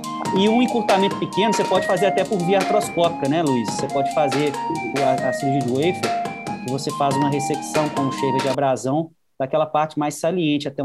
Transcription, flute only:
X:1
M:4/4
L:1/8
Q:1/4=140
K:Cphr
V:1 name="Flute"
c' b g a b c' b2 | e f z g f g a z | b a f g a b g f | e f z g f g a z |
c' b g a b c' b2 |]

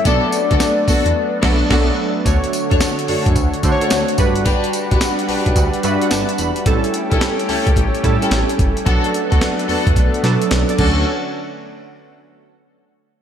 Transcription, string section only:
X:1
M:4/4
L:1/16
Q:"Swing 16ths" 1/4=109
K:D
V:1 name="String section"
[B,DFA] z2 [B,DFA] z2 [B,DFA] z3 [B,DFA]2 [B,DFA]2 z2 | z3 [DFAc] z2 [DFAc] z4 [DFAc] z4 | [DFGB] z2 [DFGB] z2 [DFGB] z8 z | z3 [CEGA] z2 [CEGA] z4 [CEGA] z4 |
[B,DFA] z2 [B,DFA] z2 [B,DFA] z6 z [CDFA]2 | z16 |]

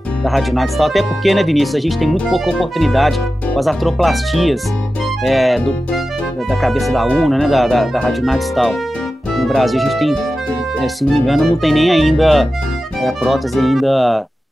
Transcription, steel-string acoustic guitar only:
X:1
M:3/4
L:1/8
Q:"Swing" 1/4=196
K:Cm
V:1 name="Steel-string acoustic guitar"
[C,G,B,EG] z [C,G,B,EG] z [C,G,B,EG] z | [E,G,CEA] z [E,G,CEA] z [E,G,CEA] z | [F,B,EFB] z [F,B,EFB] z [F,B,EFB] z | [D,F,=B,DG] z [D,F,B,DG] z [D,F,B,DG] z |
[C,G,B,EG] z [C,G,B,EG] z [C,G,B,EG] z | [E,G,CEA] z [E,G,CEA] z [E,G,CEA] z | [F,CFA] z [F,CFA] z [F,CFA] z | [D,G,=B,DG] z [D,G,B,DG] z [D,G,B,DG] z |
[K:Gm] [D,F,B,DG] z [D,F,B,DG] z [D,F,B,DG] z | [E,G,CGc] z [E,G,CGc] z [E,G,CGc] z | [^C,=E,A,^CG] z [C,E,A,CG] z [C,E,A,CG] z | [D,A,C^FA] z [D,A,CFA] z [D,A,CFA] z |
[D,F,B,DA] z [D,F,B,DA] z [D,F,B,DA] z | [C,F,B,FG] z [C,F,B,FG] z [C,F,B,FG] z | [D,G,CDG] z [D,G,CDG] z [D,G,CDG] z |]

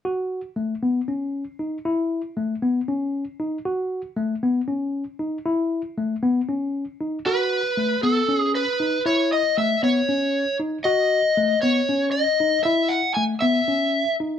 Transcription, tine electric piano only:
X:1
M:7/8
L:1/8
Q:1/4=117
K:Bmix
V:1 name="Tine electric piano"
F2 A, B, C2 D | E2 A, B, C2 D | F2 A, B, C2 D | E2 A, B, C2 D |
F2 A, B, C2 D | E2 A, B, C2 D | F2 A, B, C2 D | E2 A, B, C2 D |]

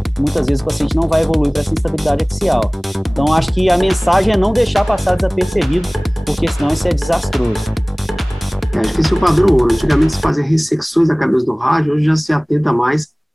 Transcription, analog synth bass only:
X:1
M:4/4
L:1/16
Q:1/4=140
K:Cdor
V:1 name="Analog synth bass" clef=bass
z G,,, G,,, G,,, z A,,, A,,, A,,, z G,,, G,,, G,,, z G,,, G,,, G,,, | z G,, G,,, G,,, z G,,, G,,, G,,, z G,, G,, G,, z G,,, G,,, D,,, | z G,,, G,,, G,,, z A,,, A,,, A,,, z G,,, G,,, G,,, z G,,, G,,, G,,, | z G,, G,,, G,,, z G,,, G,,, G,,, z G,,, G,,, G,,, z G,, G,,, G,,, |
z G,,, G,,, G,,, z A,,, A,,, A,,, z G,,, G,,, G,,, z G,,, G,,, G,,, | z G,, G,,, G,,, z G,,, G,,, G,,, z G,,, D,,, D,,, z G,,, G,,, G,,, |]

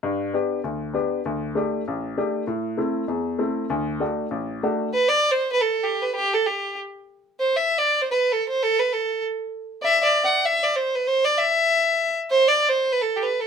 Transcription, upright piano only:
X:1
M:4/4
L:1/8
Q:"Swing" 1/4=196
K:G
V:1 name="Upright piano"
G,,2 [B,DG]2 D,,2 [B,DG]2 | D,,2 [A,DG]2 A,,,2 [A,DG]2 | A,,2 [A,CE]2 E,,2 [A,CE]2 | D,,2 [A,DF]2 A,,,2 [A,DF]2 |
z8 | z8 | z8 | z8 |
z8 | z8 | z8 |]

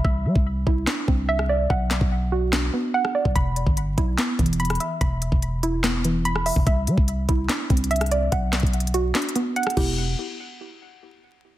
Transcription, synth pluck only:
X:1
M:4/4
L:1/8
Q:1/4=145
K:Clyd
V:1 name="Synth pluck"
e3 E D C e d | f3 F D B, f d | b3 E B, E, b e | b3 E B, E, b e |
e3 E D C e d | f3 F D B, f [B,EG] | z8 |]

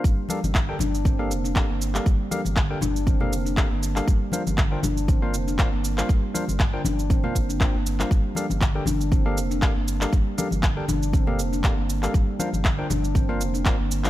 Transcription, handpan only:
X:1
M:4/4
L:1/16
Q:"Swing 16ths" 1/4=119
K:Gm
V:1 name="Handpan"
G, z G, z D, z D z C B, z D z B, z G, | G, z G, z D, z D z C B, z D z B, z G, | G, z G, z D, z D z C B, z D z B, z G, | G, z G, z D, z D z C B, z D z B, z G, |
G, z G, z D, z D z C B, z D z B, z G, | G, z G, z D, z D z C B, z D z B, z G, | G, z G, z D, z D z C B, z D z B, z G, |]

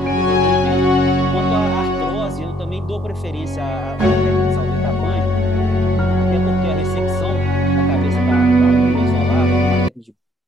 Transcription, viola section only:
X:1
M:3/4
L:1/8
Q:1/4=91
K:F#m
V:1 name="Viola section"
[F,C]2 [F,C]2 [F,C]2 | z6 | F6- | F6 |
F6 |]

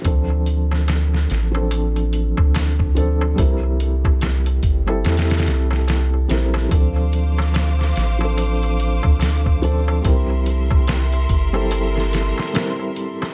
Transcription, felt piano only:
X:1
M:4/4
L:1/16
Q:"Swing 16ths" 1/4=72
K:Dm
V:1 name="Felt piano"
[F,CDA]6- [F,CDA] [F,CDA]6- [F,CDA] [F,CDA]2 | [G,CEB]6- [G,CEB] [G,CEA] z6 [G,CEB] z | [F,CDA]6- [F,CDA] [F,CDA]6- [F,CDA] [F,CDA]2 | [G,CEB]6- [G,CEB] [G,CEA] z4 [G,CEB]4 |]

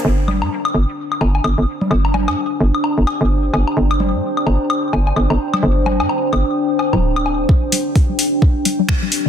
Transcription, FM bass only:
X:1
M:4/4
L:1/16
Q:"Swing 16ths" 1/4=129
K:Cm
V:1 name="FM bass" clef=bass
G,,,3 G,, z2 G,,, z3 G,,,2 G,,, G,,, z2 | G,,,3 G,, z2 G,,, z2 G,,, z G,,,3 G,,, z | G,,,3 G,, z2 G,,, z3 G,,,2 G,,, G,,, z2 | G,,,3 G,, z2 G,,, z4 D,,,4- D,,, |
z16 |]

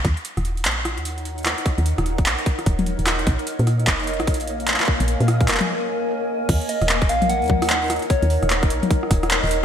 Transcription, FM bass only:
X:1
M:4/4
L:1/16
Q:"Swing 16ths" 1/4=149
K:Ebdor
V:1 name="FM bass" clef=bass
E,, z2 E,,,3 B,,,3 E,,6 z | z E,,2 E,,,3 B,,, z3 E,,,3 E,,,3 | B,,, z2 B,,3 F,,,3 B,,,6 z | z B,,,2 B,,3 F,,, z8 z |
E,, z2 E,,,3 B,,,3 E,,6 z | z E,,2 E,,,3 B,,, z3 E,,,3 E,,,3 |]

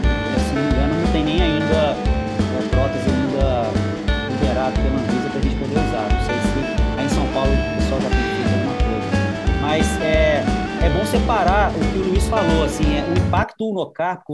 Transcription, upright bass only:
X:1
M:4/4
L:1/8
Q:"Swing" 1/4=178
K:Dmix
V:1 name="Upright bass" clef=bass
A,,, z D,, z C,, z B,,, z | A,,, z E,, z D,, z F,, z | G,, z E,, z =F,, z G,, z | z2 D,, z C,, z B,,, z |
A,,, z G,,, z F,,, z G,,, z | A,,, z B,,, z C,, z D,, z | A,, z G,, z A,, z G,, z | E,, z D,, z ^C,, z A,,, z |
D,, z C,, z B,,, z A,,, z | D,, z B,,, z A,,, z E,, z |]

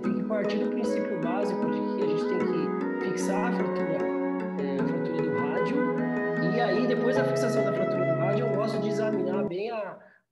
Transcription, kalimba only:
X:1
M:6/8
L:1/16
Q:3/8=51
K:G#m
V:1 name="Kalimba"
B,2 G B, B2 B, G B,2 G B, | F2 C F C2 F C F2 C G | B,2 G B, B2 B, G B,2 G B, | G2 C F C2 G C G2 C G |]
V:2 name="Kalimba" clef=bass
G,12 | F,12 | E,12 | C,12 |]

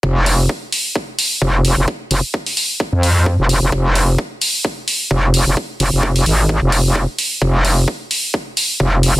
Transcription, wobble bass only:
X:1
M:4/4
L:1/16
Q:"Swing 16ths" 1/4=130
K:Fm
V:1 name="Wobble bass" clef=bass
F,,,4 z8 F,,,3 F,,, | z2 F,,, z6 F,,4 F,,,2 F,,, | F,,,4 z8 F,,,3 F,,, | z2 F,,, F,,,3 A,,,3 F,,,4 z3 |
F,,,4 z8 F,,,3 F,,, |]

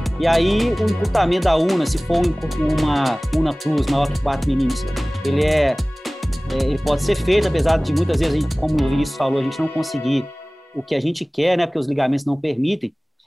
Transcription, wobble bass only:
X:1
M:4/4
L:1/16
Q:"Swing 16ths" 1/4=110
K:F#m
V:1 name="Wobble bass" clef=bass
F,,,4 A,,, F,,4 z4 E,,,3 | F,,,4 A,,, z6 F,,,4 E,,, | F,,,4 A,,, F,,4 z4 E,,,3 | F,,,4 A,,, C,,3 F,,4 B,,,3 E,,, |
F,,,2 z12 z2 |]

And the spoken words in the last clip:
e aí o encurtamento da una, se for uma una plus maior que 4 milímetros, ele é, é, ele pode ser feito, apesar de muitas vezes, como o Vinícius falou, a gente não conseguir o que a gente quer, né, porque os ligamentos não permitem,